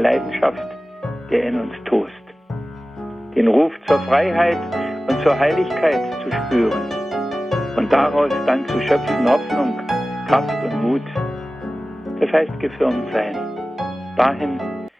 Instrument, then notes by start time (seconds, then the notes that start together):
upright piano
Already playing: C2 D#5
0.13 F#3 D#4 G#4 F5
0.57 D#5
1.03 C#2 C#5
1.52 F#3 F#4 A4
2.50 C#2
2.97 G#3 F4 G#4
3.88 F#2 C#5 G#5
4.31 A3 C#4 F#4
4.52 A4 F#5
4.72 A3 C#4 F#4 G#4 E5
5.10 D2 F#4 D5
5.30 G#4 E5
5.50 F#3 B3 F#4 A4 F#5
5.70 G#4 E5
5.92 F#3 B3 F#4 B4 F#5
6.12 F#4 D5
6.31 C#2 G#4 F5
6.51 F#4 D5
6.71 G#3 C#4 F4 C#5
6.91 F#4 D5
7.11 G#3 C#4 G#4 F5
7.31 F#4 D5
7.51 C#2 F4 C#5
7.90 G#3 C#4 D4 B4
8.30 G#3 C#4 F4 C#5
8.68 D2 F#4 D5
8.88 A4 F#5
9.07 F#3 A3 D4 G#4 E5
9.27 B4 G#5
9.50 F#3 A3 D4 A4 F#5
9.89 B1 B4 G#5
10.28 D3 G#3 D4 A4 F#5
10.49 G#4 E5
10.71 D3 G#3 D4 G#4 D5
11.15 C#2 F#4 C#5
11.61 F#3 A3 C#4
12.05 F#3 A3 C#4
12.49 C#2
12.91 F3 G#3 C#4 F#4 D5
13.12 A4 F#5
13.34 F3 G#3 C#4 G#4 F5
13.56 A4 F#5
13.78 F#2 C#5 G#5
14.19 F#3 A3 C#4
14.40 A4 F#5
14.59 F#3 A3 C#4 G#4 E5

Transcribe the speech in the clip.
Leidenschaft, der in uns tost, den Ruf zur Freiheit und zur Heiligkeit zu spüren und daraus dann zu schöpfen Hoffnung, Kraft und Mut. Das heißt gefirmt sein. Dahin